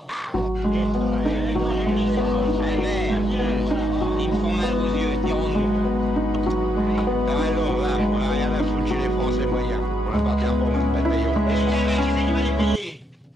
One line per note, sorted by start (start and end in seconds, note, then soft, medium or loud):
0.34 10.11 G#1 medium
0.34 0.63 F#3 medium
0.34 12.76 G#3 medium
0.59 10.14 D#4 medium
0.64 0.82 G#3 medium
0.80 12.10 F#4 medium
0.94 1.12 B3 medium
1.25 1.55 D#4 medium
1.36 12.76 B4 medium
1.55 1.85 F#3 medium
1.86 2.04 G#3 medium
2.17 2.47 B3 medium
2.48 2.66 D#4 medium
2.78 3.08 F#3 medium
3.09 3.27 G#3 medium
3.39 3.57 B3 medium
3.70 4.00 D#4 medium
4.01 4.30 F#3 medium
4.32 4.49 G#3 medium
4.63 4.92 B3 medium
4.93 5.11 D#4 medium
5.24 5.53 F#3 medium
5.55 5.72 G#3 medium
5.85 6.03 B3 medium
6.16 6.45 D#4 medium
6.46 6.76 F#3 medium
6.77 6.94 G#3 medium
7.07 7.36 B3 medium
7.38 7.56 D#4 medium
7.69 7.98 F#3 medium
7.99 8.17 G#3 medium
8.29 8.47 B3 medium
8.59 8.89 D#4 medium
8.91 9.20 F#3 medium
9.21 9.51 B3 medium
9.52 9.81 F#3 medium
9.82 10.12 F#4 medium
10.13 12.76 C#2 medium
10.13 10.43 G#3 medium
10.27 12.76 E4 medium
10.44 10.62 B3 medium
10.44 12.76 C#4 medium
10.74 10.92 C#4 medium
11.05 11.34 E4 medium
11.36 11.65 G#3 medium
11.67 11.85 B3 medium
11.98 12.27 C#4 medium
12.28 12.46 E4 medium
12.59 12.76 G#3 medium